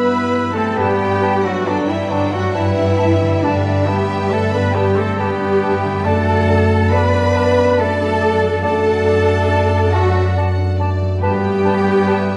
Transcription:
Already playing: G2 G3 B3 E4 B4 B5 E6
0.32 B3
0.53 G3 A3 C4 A4 A5
0.75 G2 G3 B3 G4 B4 G5 A5
1.00 A3
1.22 D4 B4 A5
1.41 F#3 A3 F#4 B4 F#5
1.46 F#4
1.65 D3 F#3 D4 B4 D5 G5 A5
1.87 E3 G3 E4 D5 E5
2.09 D3 F#3 D4 B4 D5 A5 B5
2.30 A3 F#4 D5 F#5
2.35 F#3
2.52 G3 E4 B4 E5 F#5 A5
2.57 E3
2.77 D4
2.98 A3 B4 E5 A5
3.21 D3
3.42 G2 D3 G3 D4 B4 D5 A5
3.66 A3
3.85 G3 B3 D4 G4 B4 G5 A5
4.10 B4
4.28 A3 D4 A4 B4 A5
4.51 B3 D4 B4 D5 B5
4.56 B4
4.72 G3 B3 G4 B4 G5 A5 B5
4.77 G4
4.95 A3 C4 A4 D5 A5
5.17 G3 B3 G4 B4 D5 G5 A5
5.21 G4
5.41 D4
5.62 A3 B4 E5 A5
5.84 D3
6.04 F#2 A3 D4 A4 D5 F#5 A5
6.28 A3
6.49 D4 D5 A5
6.71 A4
6.91 B3 D4 B4 D5 A5 B5
7.14 D5
7.35 D5 E5 A5
7.57 D5
7.77 A3 D4 A4 D5 A5
8.00 D4
8.21 A3 D5 A5
8.43 F#3
8.63 F#2 A3 D4 A4 D5 F#5 A5
8.86 A3
9.06 D4 D5 A5
9.50 D4 D5 A5
9.72 D5
9.92 F#3 A3 F#4 D5 E5 F#5 A5
10.15 D5
10.36 A4 D5 F#5 A5
10.58 D4
10.79 A3 D5 A5
11.01 F#3
11.21 G2 G3 B3 G4 B4 G5 A5
11.44 A3
11.65 D4 B4 A5
11.87 B4
12.07 A4 B4 E5 A5
12.29 D5

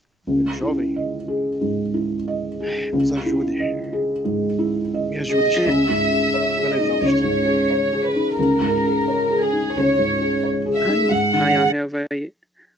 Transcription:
0.27 C#2
0.63 E4
0.96 D#5
1.28 G#4
1.61 G#2
1.94 E4
2.28 D#5
2.60 G#4
2.93 C#2
3.26 E4
3.60 D#5
3.93 G#4
4.25 G#2
4.59 E4
4.94 D#5
5.30 G#4 D#5
5.66 C#2 E5
5.89 G#2
6.12 G#4
6.34 C#5
6.57 G#4
6.69 D#5
6.79 D#4
7.02 C#2 C#5
7.24 G#2
7.46 G#4
7.70 C#5
7.93 G#4
8.02 B4
8.16 D#4
8.36 C#2 A#4
8.61 G#2
8.85 G#4
9.08 C#5
9.30 G#4
9.40 G#4
9.53 D#4
9.75 C#2 C#5
9.99 G#2
10.21 G#4
10.44 C#5
10.66 G#4
10.76 E5
10.89 D#4
11.10 G#2 F#5
11.33 D#3
11.56 G#4

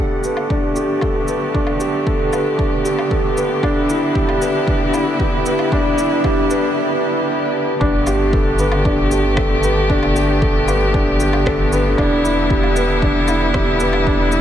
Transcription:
Already playing: D3 A3 B3 D4 G4 A4
0.24 B4, shaker
0.37 low woodblock
0.50 D4, kick
0.76 G4, shaker
1.01 A4, kick, low woodblock
1.28 B4, shaker
1.54 D4, kick
1.67 low woodblock
1.80 G4, shaker
2.06 A4, kick
2.33 B4, low woodblock, shaker
2.59 D4, kick
2.85 G4, shaker
2.99 low woodblock
3.11 A4, kick
3.37 B4, shaker
3.63 D4 E4, kick, low woodblock
3.89 E4, shaker
4.15 G4, kick
4.29 low woodblock
4.41 B4, shaker
4.67 D4, kick
4.93 E4, low woodblock, shaker
5.20 G4, kick
5.46 B4, shaker
5.59 low woodblock
5.72 D4, kick
5.98 E4, shaker
6.24 G4, kick, low woodblock
6.50 B4, shaker
7.80 G1 D3 A3 B3 D4 G4, kick
8.07 G4, low woodblock, shaker
8.33 A4, kick
8.59 B4, shaker
8.72 low woodblock
8.85 D4, kick
9.11 G4, shaker
9.37 A4, kick, cross-stick, low woodblock
9.63 B4, shaker
9.90 D4, kick
10.03 low woodblock
10.16 G4, shaker
10.42 A4, kick
10.68 B4, low woodblock, shaker
10.94 D4, kick
11.20 G4, shaker
11.33 low woodblock
11.46 A4, kick, cross-stick
11.72 B4, shaker
11.98 E1 G3 D4 E4, kick, low woodblock
12.24 E4, shaker
12.50 G4, kick
12.63 low woodblock
12.76 B4, shaker
13.02 D4, kick
13.28 E4, low woodblock, shaker
13.54 G4, kick, cross-stick
13.80 B4, shaker
13.93 low woodblock
14.06 D4, kick
14.32 E4, shaker

